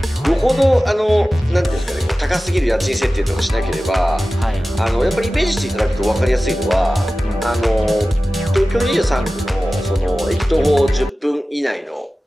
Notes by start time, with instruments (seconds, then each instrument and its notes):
Already playing: analog synth pad G3 E4
0.03 acid bass D2, cross-stick, open hi-hat
0.16 acid bass E3, closed hi-hat
0.26 acid bass E2, kick, clap, closed hi-hat
0.39 acid bass D3, closed hi-hat
0.49 acid bass E3, open hi-hat
0.62 acid bass E2, closed hi-hat, mid tom
0.73 acid bass E2
0.85 acid bass E2
1.08 acid bass E2
1.19 acid bass D2
1.31 acid bass E2, high tom
1.42 acid bass D2, mid tom
1.54 acid bass E3, mid tom
1.65 acid bass E2, analog synth pad G3 G4, synth stab B3 D4 E4 G4, ambient pad E4, kick, closed hi-hat, crash, shaker
1.77 acid bass E1, ambient pad D5, closed hi-hat
1.88 acid bass D2, cross-stick, open hi-hat, shaker
2.00 acid bass E2, closed hi-hat, shaker
2.11 acid bass E2, kick, clap, closed hi-hat, shaker
2.23 acid bass E2, closed hi-hat
2.34 acid bass E3, open hi-hat, shaker
2.47 acid bass E2, closed hi-hat, mid tom, shaker
2.57 acid bass E2, kick, closed hi-hat, shaker
2.70 closed hi-hat
2.80 acid bass G2, open hi-hat, shaker
2.93 acid bass E2, closed hi-hat, shaker
3.03 acid bass E2, kick, cross-stick, clap, closed hi-hat, shaker
3.16 acid bass E1, closed hi-hat
3.26 acid bass D2, mid tom, open hi-hat, shaker
3.39 acid bass E2, ambient pad G5, cross-stick, closed hi-hat, shaker
3.49 acid bass E2, synth stab B3 D4 E4 G4, kick, closed hi-hat, shaker
3.62 acid bass E2, closed hi-hat
3.72 acid bass E3, cross-stick, open hi-hat, shaker
3.85 acid bass E2, closed hi-hat, shaker
3.95 acid bass E2, kick, clap, closed hi-hat, shaker
4.08 closed hi-hat
4.19 acid bass G2, open hi-hat, shaker
4.31 acid bass E2, closed hi-hat, mid tom, shaker
4.42 acid bass E2, kick, closed hi-hat, shaker
4.54 acid bass E1, closed hi-hat, mid tom
4.65 acid bass D2, open hi-hat, shaker
4.77 acid bass E2, closed hi-hat, mid tom, shaker
4.88 acid bass E2, kick, clap, closed hi-hat, shaker
5.00 acid bass E2, closed hi-hat
5.11 acid bass E3, open hi-hat, shaker
5.23 acid bass E2, closed hi-hat, shaker
5.34 acid bass E2, synth stab B3 D4 E4 G4, analog synth pad B4, kick, closed hi-hat, shaker
5.47 closed hi-hat
5.57 acid bass G2, cross-stick, open hi-hat, shaker
5.69 acid bass E2, closed hi-hat, shaker
5.80 acid bass E2, kick, clap, closed hi-hat, shaker
5.93 acid bass E1, closed hi-hat
6.03 acid bass D2, open hi-hat, shaker
6.16 acid bass E2, closed hi-hat, mid tom, shaker
6.26 acid bass E2, kick, closed hi-hat, shaker
6.39 acid bass E2, closed hi-hat
6.49 acid bass E3, open hi-hat, shaker
6.62 acid bass E2, closed hi-hat, shaker
6.72 acid bass E2, kick, cross-stick, clap, closed hi-hat, shaker
6.85 closed hi-hat
6.96 acid bass G2, mid tom, open hi-hat, shaker
7.08 acid bass E2, cross-stick, closed hi-hat, shaker
7.19 acid bass E2, synth stab B3 D4 E4 G4, kick, closed hi-hat, shaker
7.31 acid bass E1, closed hi-hat
7.42 acid bass D2, cross-stick, open hi-hat, shaker
7.54 acid bass E2, closed hi-hat, shaker
7.65 acid bass E2, kick, clap, closed hi-hat, shaker
7.77 acid bass E2, closed hi-hat
7.88 acid bass E3, open hi-hat, shaker
8.00 acid bass E2, closed hi-hat, mid tom, shaker
8.11 acid bass E2, kick, closed hi-hat, shaker
8.24 closed hi-hat, mid tom
8.34 acid bass E3, open hi-hat, shaker
8.47 acid bass E2, closed hi-hat, mid tom, shaker
8.57 acid bass E2, kick, clap, closed hi-hat, shaker
8.70 acid bass G2, closed hi-hat
8.80 acid bass E2, synth stab B3 D4 E4 G4, open hi-hat, shaker
8.93 acid bass E3, closed hi-hat, shaker
9.03 acid bass E2, synth stab B3 D4 E4 G4, analog synth pad G4, kick, closed hi-hat, shaker
9.16 acid bass E2, closed hi-hat
9.26 acid bass E3, cross-stick, open hi-hat, shaker
9.39 acid bass E2, closed hi-hat, shaker
9.49 acid bass E2, kick, clap, closed hi-hat, shaker
9.62 closed hi-hat
9.72 acid bass G2, open hi-hat, shaker
9.85 acid bass E2, closed hi-hat, mid tom, shaker
9.96 acid bass E2, kick, closed hi-hat, shaker
10.08 acid bass E1, closed hi-hat
10.19 acid bass D2, open hi-hat, shaker
10.31 acid bass E2, closed hi-hat, shaker
10.41 acid bass E2, kick, cross-stick, clap, closed hi-hat, shaker
10.52 acid bass E2, ambient pad A5, closed hi-hat
10.65 acid bass E3, mid tom, open hi-hat, shaker
10.77 acid bass E2, cross-stick, closed hi-hat, shaker
10.88 acid bass E2, synth stab B3 D4 E4 G4, kick, closed hi-hat, shaker
11.00 closed hi-hat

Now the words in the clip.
はい。よほど、あの、なんていうんですかね、こう高すぎる家賃設定とかしなければ、はい。あの、やっぱりイメージしていただくと分かりやすいのは、うん。あの、東京23区の、その、駅徒歩10分以内の